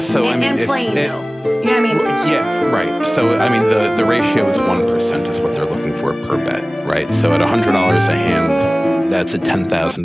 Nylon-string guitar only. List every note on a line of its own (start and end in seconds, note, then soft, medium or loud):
0.08 0.84 F3 medium
0.08 0.83 A3 medium
0.08 0.83 E4 medium
0.08 0.83 G4 medium
0.86 1.62 C3 medium
0.86 1.42 A3 medium
0.86 1.42 E4 soft
0.86 1.42 G4 medium
1.44 1.99 D4 medium
1.44 2.00 A4 medium
1.44 2.00 C5 medium
1.64 2.40 A#3 medium
2.02 2.58 D4 medium
2.02 2.58 A4 medium
2.02 2.58 C5 medium
2.41 3.17 F3 medium
2.61 3.16 D4 medium
2.61 3.17 A4 medium
2.61 3.17 C5 medium
3.18 3.95 A2 medium
3.18 3.71 G3 medium
3.18 3.72 C4 medium
3.18 3.72 E4 medium
3.96 4.34 E3 medium
3.96 4.34 G3 soft
3.96 4.34 C4 medium
3.96 4.35 E4 medium
4.34 4.52 F#3 medium
4.34 4.52 B3 medium
4.34 4.52 D#4 medium
4.54 5.10 F3 medium
4.54 5.10 A#3 medium
4.54 5.11 D4 medium
4.74 5.50 G2 medium
5.13 5.52 F3 medium
5.13 5.52 A#3 medium
5.13 5.53 D4 medium
5.52 6.28 D3 medium
5.73 6.28 F3 medium
5.73 6.28 A#3 medium
5.73 6.28 D4 medium
6.31 7.07 D3 medium
6.31 7.05 F3 medium
6.31 7.06 C4 medium
6.31 7.06 E4 medium
7.08 7.84 A2 medium
7.08 7.63 F3 medium
7.08 7.64 C4 medium
7.08 7.64 E4 medium
7.67 8.22 G3 medium
7.67 8.22 C#4 medium
7.86 8.62 A2 medium
8.25 8.64 G3 medium
8.25 8.64 A#3 medium
8.25 8.64 C#4 medium
8.64 9.01 E3 medium
8.83 9.38 F3 medium
8.83 9.38 C4 medium
8.83 9.39 E4 medium
9.41 9.91 D3 medium
9.41 9.91 F3 medium
9.41 9.91 C4 medium
9.41 9.91 E4 medium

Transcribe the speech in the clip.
So I mean, and if playing it- though. Yeah, I mean, yeah, right. So I mean, the the ratio is one percent is what they're looking for per bet, right? So at hundred dollars a hand, that's a ten thousand